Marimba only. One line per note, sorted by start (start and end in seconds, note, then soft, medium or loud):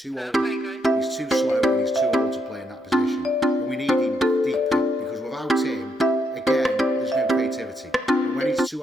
0.85 0.96 E5 medium
1.31 1.45 C5 medium
1.50 1.60 C5 medium
1.64 1.77 D5 medium
1.96 2.10 E5 medium
3.25 3.39 D5 medium
3.89 4.03 C5 medium
4.21 4.35 A4 medium
4.54 4.68 D5 medium
6.01 6.12 E5 medium
6.47 6.61 C5 medium
6.65 6.76 C5 medium
6.79 6.93 D5 medium
7.12 7.26 E5 medium
8.41 8.55 C5 medium